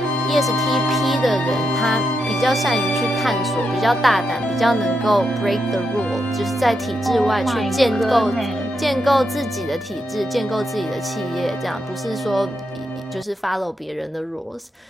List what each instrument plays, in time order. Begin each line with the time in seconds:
0.03 cello C3, viola D#4, violin G4 C6
1.13 violin A#5
1.48 viola D#4, violin G4 C6
2.21 cello B2, viola D4, violin G4 D6
3.28 violin B5
3.66 viola D4, violin G4 G5
4.05 violin F4
4.42 cello A#2, viola C4, violin E4 E5
5.01 violin G#5
5.17 viola C4, violin E4 G5
5.97 cello G#2, viola C4, violin F4 F5
6.63 violin D5
6.81 cello G2, viola C4, violin G4 D#5
7.52 violin G5
7.74 violin F5
8.50 violin D#5
8.73 cello G2, viola B3, violin F4 D5
9.92 cello C3, viola C4, violin G4 D#5